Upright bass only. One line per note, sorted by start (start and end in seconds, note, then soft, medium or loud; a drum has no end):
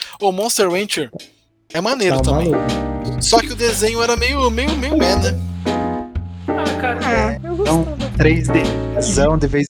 2.19 2.98 C2 medium
3.02 3.16 B1 medium
3.18 3.98 G1 medium
4.02 muted upright bass stroke soft
4.17 5.12 C#2 medium
5.16 5.96 F2 medium
6.00 muted upright bass stroke soft
6.15 7.11 F2 medium
7.15 7.95 C2 medium
7.98 8.13 A#1 medium
8.14 8.61 B1 medium
8.63 9.09 A1 medium
9.13 9.54 F#1 medium